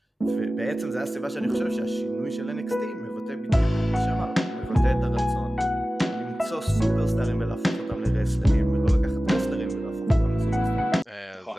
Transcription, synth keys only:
0.21 1.39 A3 medium
0.21 1.46 C#4 medium
0.21 1.47 E4 medium
0.26 1.48 F#4 medium
0.26 1.49 B4 medium
1.40 3.45 A3 medium
1.40 3.47 B3 medium
1.47 1.55 D#4 soft
1.47 3.50 F#4 medium
1.54 3.52 E4 medium
1.54 3.52 B4 medium
3.49 4.68 A3 medium
3.49 4.75 C#4 medium
3.49 4.76 E4 medium
3.55 4.77 F#4 medium
3.55 4.78 B4 medium
4.70 6.74 A3 medium
4.70 6.76 B3 soft
4.77 6.78 E4 medium
4.77 6.79 F#4 medium
4.83 6.81 B4 medium
6.76 8.39 A3 medium
6.76 6.89 B3 soft
6.82 8.45 C#4 medium
6.82 8.43 E4 medium
6.82 8.45 F#4 soft
6.90 8.47 B4 medium
8.44 9.27 G#3 medium
8.44 9.28 C#4 medium
8.44 9.29 D#4 medium
8.49 9.30 E4 medium
8.49 9.30 B4 medium
9.26 10.09 G3 medium
9.26 10.10 C4 medium
9.26 10.11 D4 medium
9.31 10.12 F4 medium
9.31 10.13 A#4 medium
10.07 11.02 A3 medium
10.07 11.02 C#4 medium
10.07 11.02 E4 medium
10.12 11.02 F#4 medium
10.12 10.20 A4 soft
10.20 11.02 B4 medium

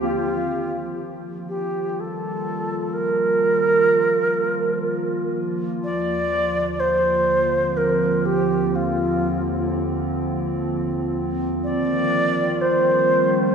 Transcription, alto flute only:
0.02 0.99 F4 loud
1.49 2.02 G4 medium
2.00 2.95 A4 medium
2.93 5.35 A#4 loud
5.84 6.81 D5 loud
6.80 7.79 C5 medium
7.77 8.27 A#4 medium
8.26 8.77 G4 medium
8.76 9.71 F4 medium
11.64 12.63 D5 loud
12.61 13.54 C5 medium

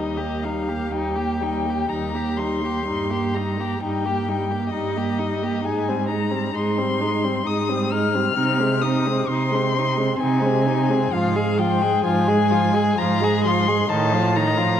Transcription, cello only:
0.00 0.83 D#2 soft
0.95 1.81 D#2 soft
1.92 2.76 D#2 soft
2.90 3.71 G2 soft
3.81 4.63 G2 soft
4.75 5.55 G2 soft
5.66 6.45 G#2 soft
6.54 7.35 G#2 soft
7.46 8.26 G#2 soft
8.36 9.17 C3 medium
9.28 10.09 C3 medium
10.19 11.02 C3 medium
11.13 11.94 G#2 medium
12.06 12.87 G#2 medium
12.99 13.79 G#2 medium
13.90 14.70 A2 medium

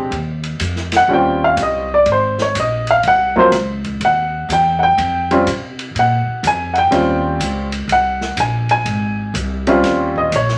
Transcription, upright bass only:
0.11 0.58 D#2 medium
0.60 1.07 F2 medium
1.08 1.56 D#2 medium
1.57 2.04 C2 loud
2.06 2.53 G#1 medium
2.55 3.02 A#1 medium
3.04 3.51 C2 medium
3.52 3.99 C#2 loud
4.00 4.48 D#2 medium
4.49 4.96 E2 loud
4.98 5.45 F2 medium
5.47 5.94 C3 loud
5.95 6.25 A#2 medium
6.27 muted upright bass stroke soft
6.43 6.91 F2 medium
6.92 7.39 D#2 medium
7.40 7.87 C#2 medium
7.88 8.36 C2 medium
8.37 8.85 A#1 medium
8.85 9.33 G#1 medium
9.34 9.82 C2 loud
9.83 10.31 D#2 medium
10.32 10.58 A#1 medium

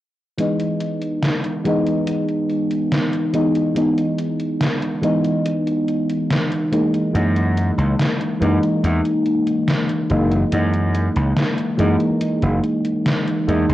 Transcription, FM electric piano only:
0.37 1.60 E3 medium
0.37 1.60 G#3 medium
0.37 1.61 B3 medium
0.37 1.61 D#4 medium
1.64 3.29 E3 medium
1.64 3.29 G#3 medium
1.64 3.30 B3 medium
1.64 3.30 D#4 loud
3.33 3.71 E3 medium
3.33 3.71 G#3 medium
3.33 3.72 B3 medium
3.33 3.72 D#4 medium
3.75 4.97 E3 medium
3.75 4.98 G#3 medium
3.75 4.99 B3 medium
3.75 4.99 D#4 medium
5.02 6.67 E3 medium
5.02 6.67 G#3 medium
5.02 6.68 B3 medium
5.02 6.68 D#4 loud
6.72 7.09 E3 medium
6.72 7.10 G#3 medium
6.72 7.10 A#3 medium
6.72 7.10 D#4 medium
7.13 8.36 E3 medium
7.13 8.36 G#3 medium
7.13 8.37 A#3 medium
7.13 8.37 D#4 medium
8.40 10.05 E3 medium
8.40 10.05 G#3 medium
8.40 10.06 A#3 medium
8.40 10.06 D#4 loud
10.10 10.47 E3 medium
10.10 10.48 G#3 medium
10.10 10.48 A#3 medium
10.10 10.48 D#4 medium
10.51 11.74 E3 medium
10.51 11.74 G#3 medium
10.51 11.75 A#3 medium
10.51 11.75 D#4 medium
11.77 13.42 E3 medium
11.77 13.43 G#3 medium
11.77 13.43 A#3 medium
11.77 13.44 D#4 loud
13.48 13.74 E3 medium
13.48 13.74 G#3 medium
13.48 13.74 A#3 medium
13.48 13.74 D#4 medium

